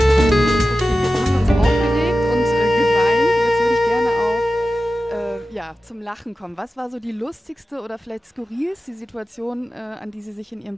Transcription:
0.00 0.28 C#2 medium
0.00 0.30 A4 medium
0.00 hi-hat pedal medium
0.00 ride medium
0.09 snare soft
0.17 0.57 F#3 medium
0.17 0.58 A#3 medium
0.17 0.58 D#4 medium
0.17 snare soft
0.17 ride soft
0.29 0.39 C2 medium
0.29 0.77 G#4 medium
0.29 kick soft
0.29 ride medium
0.39 0.49 A#1 medium
0.47 0.59 F#1 medium
0.47 snare soft
0.47 ride soft
0.59 0.91 A#1 medium
0.59 kick soft
0.59 hi-hat pedal soft
0.59 ride medium
0.79 1.45 F#4 medium
0.79 ride medium
0.91 1.25 F1 medium
0.91 kick soft
1.03 snare soft
1.14 snare soft
1.26 1.62 F#1 medium
1.26 kick soft
1.26 hi-hat pedal medium
1.26 ride medium
1.48 1.54 G#3 medium
1.48 1.68 D4 medium
1.48 1.79 G4 medium
1.48 kick soft
1.55 5.82 G#3 medium
1.63 5.86 A#1 medium
1.63 5.48 A#4 medium
1.63 kick soft
1.63 crash medium
1.69 5.96 D4 medium
1.81 6.07 G4 medium
1.87 cymbal swell soft

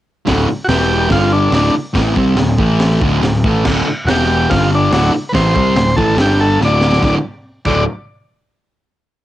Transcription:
0.26 0.46 D1 medium
0.26 0.47 D2 medium
0.26 0.47 A2 loud
0.26 0.47 D3 loud
0.26 kick loud
0.26 snare loud
0.26 open hi-hat medium
0.48 muted distorted electric guitar stroke medium
0.48 muted picked electric bass stroke soft
0.65 0.67 F#4 medium
0.69 1.08 E1 medium
0.69 1.08 E2 medium
0.69 1.10 B2 loud
0.69 1.10 E3 loud
0.69 1.10 G4 medium
0.69 snare loud
0.69 open hi-hat medium
1.09 1.50 G1 medium
1.09 1.51 G2 loud
1.09 1.51 D3 loud
1.09 1.52 G3 loud
1.09 1.32 F4 medium
1.09 kick loud
1.09 snare loud
1.09 open hi-hat medium
1.33 1.53 D4 medium
1.51 1.71 D1 medium
1.51 1.71 D2 medium
1.51 1.74 A2 loud
1.51 1.74 D3 medium
1.51 snare loud
1.51 open hi-hat medium
1.55 1.75 D4 medium
1.71 muted picked electric bass stroke soft
1.71 muted distorted electric guitar stroke medium
1.93 2.15 A1 medium
1.93 2.15 A2 medium
1.93 2.16 E3 medium
1.93 2.16 A3 medium
1.93 kick loud
1.93 snare loud
1.93 open hi-hat medium
2.15 2.35 C2 loud
2.15 2.37 C3 medium
2.15 2.37 G3 loud
2.15 2.38 C4 medium
2.15 kick loud
2.36 2.57 D1 medium
2.36 2.55 D2 medium
2.36 2.56 A2 medium
2.36 snare loud
2.36 open hi-hat medium
2.58 2.98 A1 loud
2.58 3.01 A2 loud
2.58 3.01 E3 loud
2.58 3.02 A3 loud
2.58 kick loud
2.80 snare loud
2.80 open hi-hat medium
3.01 3.21 D1 medium
3.01 3.22 D2 medium
3.01 3.22 A2 medium
3.01 3.23 D3 medium
3.01 kick loud
3.22 3.42 D1 medium
3.22 3.40 D2 medium
3.22 3.40 A2 medium
3.22 snare loud
3.22 open hi-hat medium
3.44 3.64 A1 loud
3.44 3.64 A2 medium
3.44 3.65 E3 medium
3.44 3.66 A3 loud
3.44 kick loud
3.65 3.83 D1 loud
3.65 3.86 D2 medium
3.65 3.86 A2 medium
3.65 3.87 D3 loud
3.65 kick loud
3.65 snare loud
3.65 crash loud
3.83 muted picked electric bass stroke soft
3.88 muted distorted electric guitar stroke medium
4.05 4.46 E1 medium
4.05 4.49 E2 loud
4.05 4.50 B2 loud
4.05 4.09 F#4 medium
4.05 snare loud
4.05 open hi-hat medium
4.09 4.50 E3 loud
4.09 4.50 G4 loud
4.50 4.90 G1 loud
4.50 4.91 G2 loud
4.50 4.92 D3 loud
4.50 4.92 G3 loud
4.50 4.70 F4 medium
4.50 kick loud
4.50 snare loud
4.50 open hi-hat medium
4.75 4.92 D4 medium
4.91 5.11 D1 medium
4.91 5.12 D2 loud
4.91 5.13 A2 loud
4.91 5.13 D3 loud
4.91 5.12 F#3 medium
4.91 5.13 D4 loud
4.91 snare loud
4.91 open hi-hat medium
5.12 muted picked electric bass stroke soft
5.12 muted distorted electric guitar stroke medium
5.29 5.54 A2 medium
5.29 5.32 B4 medium
5.34 5.54 A1 medium
5.34 5.55 E3 loud
5.34 5.55 A3 loud
5.34 5.96 C5 loud
5.34 kick loud
5.34 snare loud
5.34 open hi-hat medium
5.54 5.74 C2 loud
5.54 5.75 C3 medium
5.54 5.76 G3 medium
5.54 5.76 C4 medium
5.54 kick loud
5.75 5.95 D1 medium
5.75 5.93 D2 medium
5.75 5.94 A2 medium
5.75 snare loud
5.75 open hi-hat medium
5.96 6.17 A1 loud
5.96 6.17 A2 loud
5.96 6.17 E3 loud
5.96 6.18 A3 loud
5.96 6.17 A4 medium
5.96 kick loud
6.17 6.57 G1 medium
6.17 6.59 G2 loud
6.17 6.59 D3 loud
6.17 6.60 G3 loud
6.17 snare loud
6.17 open hi-hat medium
6.21 6.40 G4 medium
6.40 6.60 A4 medium
6.61 6.99 D1 medium
6.61 7.02 D2 medium
6.61 7.02 A2 loud
6.61 7.03 D3 loud
6.61 snare medium
6.65 7.03 D5 loud
6.81 snare medium
6.93 snare medium
7.02 7.14 D1 medium
7.02 7.15 D2 medium
7.02 7.16 A2 loud
7.02 7.16 D3 loud
7.02 7.15 D5 medium
7.02 kick loud
7.02 snare medium
7.65 7.85 D1 loud
7.65 7.82 D2 loud
7.65 7.82 A2 loud
7.65 7.83 D3 loud
7.65 7.85 D5 medium
7.65 kick loud
7.65 crash medium

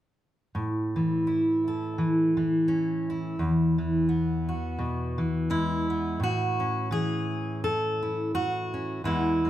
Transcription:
0.55 3.35 A2 medium
0.96 1.98 E3 soft
1.27 3.09 E4 soft
1.68 3.36 A4 soft
1.98 2.37 E3 medium
2.37 3.77 E3 medium
2.68 3.35 C#4 medium
3.10 4.08 E4 soft
3.39 6.19 E2 medium
3.78 5.17 E3 medium
4.09 5.89 B3 medium
4.49 5.50 F#4 soft
4.79 5.19 B2 medium
5.18 6.89 E3 medium
5.50 6.21 G#3 medium
5.50 6.22 E4 medium
5.90 6.22 B3 soft
6.20 9.00 A2 medium
6.20 6.92 F#4 medium
6.60 8.72 C#4 soft
6.91 9.04 E3 medium
6.91 7.63 G#4 medium
7.64 8.34 A4 medium
8.03 9.01 E4 soft
8.35 9.05 F#4 medium
8.74 9.01 C#4 soft
9.04 9.50 E2 medium
9.04 9.50 E3 soft
9.04 9.44 G#3 soft
9.04 9.50 B3 soft
9.04 9.50 E4 medium
9.45 9.50 G#3 soft

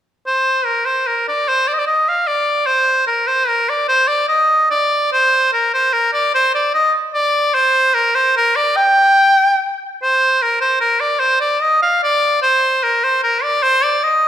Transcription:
0.26 0.67 C5 medium
0.65 0.87 A#4 medium
0.85 1.09 C5 medium
1.07 1.27 A#4 medium
1.28 1.50 D5 medium
1.48 1.69 C5 medium
1.68 1.75 D5 medium
1.73 1.80 D#5 medium
1.78 1.86 D5 medium
1.87 2.10 D#5 medium
2.09 2.28 F5 medium
2.27 2.68 D5 medium
2.66 3.06 C5 medium
3.07 3.28 A#4 medium
3.27 3.49 C5 medium
3.48 3.71 A#4 medium
3.69 3.88 D5 medium
3.88 4.09 C5 medium
4.08 4.28 D5 medium
4.28 4.67 D#5 medium
4.70 5.09 D5 medium
5.12 5.50 C5 medium
5.53 5.72 A#4 medium
5.73 5.94 C5 medium
5.93 6.12 A#4 medium
6.13 6.32 D5 medium
6.34 6.53 C5 medium
6.54 6.73 D5 medium
6.74 6.93 D#5 medium
7.14 7.55 D5 medium
7.54 7.95 C5 medium
7.94 8.17 A#4 medium
8.15 8.36 C5 medium
8.36 8.57 A#4 medium
8.56 8.77 D5 medium
8.76 9.78 G5 loud
10.01 10.43 C5 medium
10.42 10.60 A#4 medium
10.61 10.79 C5 medium
10.80 11.01 A#4 medium
11.00 11.21 D5 medium
11.19 11.40 C5 medium
11.40 11.62 D5 medium
11.61 11.81 D#5 medium
11.82 12.00 F5 medium
12.03 12.40 D5 medium
12.42 12.85 C5 medium
12.83 13.05 A#4 medium
13.03 13.23 C5 medium
13.23 13.44 A#4 medium
13.43 13.64 D5 medium
13.63 13.85 C5 medium
13.84 14.05 D5 medium
14.03 14.28 D#5 medium

